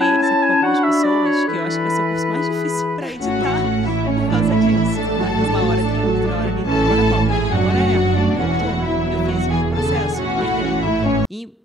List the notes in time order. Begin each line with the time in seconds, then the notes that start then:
Already playing: C#4 E4 A5
0.02 G#5
0.22 E4 A5
0.42 G#5
0.62 D4 F#4 F#5 B5
0.84 E5
1.04 F#4 D5 B5
1.26 C#5
1.47 E3 A4 B4 B5
2.34 G#4 B5
3.20 A1 A2 A3 C#4 F#4 F#5
3.42 E3 E4
3.65 A3 C#4
3.85 E3 E4 E5
4.07 A3 C#4 C#5
4.29 E3 D4 E4 D5
4.51 A3 C#4 E4 E5
4.75 E3 E4
4.96 A3 D4 A4 A5
5.20 F#3 F#4
5.41 A3 D4
5.63 F#3 F#4
5.84 A3 D4
6.05 F#3 F#4
6.25 A3 D4
6.45 F#3 F#4
6.67 A1 A2 E3 C#4 A4 A5
6.89 A3 E4
7.10 E3 C#4
7.31 A3 E4 G#4 G#5
7.52 F#1 F#2 F#3 D4 F#4 F#5
7.73 A3 F#4
7.95 F#3 D4
8.16 A3 D4 F#4 D5
8.38 E1 E2 E3 C#4 F#4 F#5
8.61 A3 E4
8.83 F#3 E4 E5
9.29 F#4 F#5
9.50 E3 G#4 G#5
9.73 C#3 A4 A5
9.95 D3 G#4 G#5
10.17 A1 A2 E3 C#4 F#4 F#5
10.40 A3 E4
10.63 E3 C#4
10.83 A3 E4 E5
11.04 E3 C#4 C#5